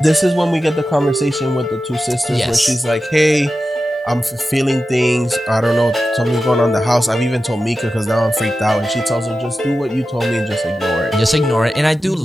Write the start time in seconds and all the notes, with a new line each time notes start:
0.07 A4 D5 F5
0.23 D5 F5
0.38 A4 D5 F5
0.61 C5
0.69 A4 D5 F5
0.84 D5 F5
0.99 G4 A4 D5 F5
1.30 A4 D5 F5
1.47 D5 F5
1.62 A4 D5 F5
1.92 A4 D5 F5
2.08 D5 F5
2.23 A4 D5 F5
2.54 A4 D5 F5
2.65 D5
2.70 D5 F5
2.84 A4 D5 F5
3.00 C5
3.15 A4 D5 F5
3.30 D5 F5
3.39 C5
3.46 A4 D5 F5
3.75 A4 D5 F5
3.92 D5 F5
4.07 A4 D5 F5
4.38 A4 D5 F5
4.53 D5 F5
4.69 A4 C5 F5
5.01 A4 C5 F5
5.16 C5 F5
5.31 A4 C5 F5
5.62 A4 C5 D5 F5
5.77 C5 F5
5.93 E4 A4 C#5 E5 A5
6.24 E4 G4 A4 E5 A5
6.32 A4
6.37 E4 A4 A5
6.53 E4 A4 E5 A5
6.84 E4 A4 E5 A5
7.00 E4 A4 A5
7.14 A#4 D5 F5
7.44 A#4 D5 F5
7.61 D5 F5
7.76 A#4 C5 D5 F5
8.06 A#4 D5 F5
8.20 D5 F5
8.36 E4 G4 C5 E5 G5
8.67 E4 C5 D5 E5 G5
8.83 E4 C5 E5 G5
8.98 E4 C5 E5 G5
9.28 E4 C5 E5 G5
9.44 E4 C5 G5
9.59 A4 C5 F5
9.89 A4 C5 F5
10.04 C5 F5
10.20 A4 C5 F5
10.50 A4 C5 D5 F5
10.65 C5 F5
10.80 E4 A4 C#5 E5 A5
11.12 E4 A4 E5 A5
11.26 E4 A4 A5
11.42 E4 A4 E5 A5
11.72 E4 A4 E5 A5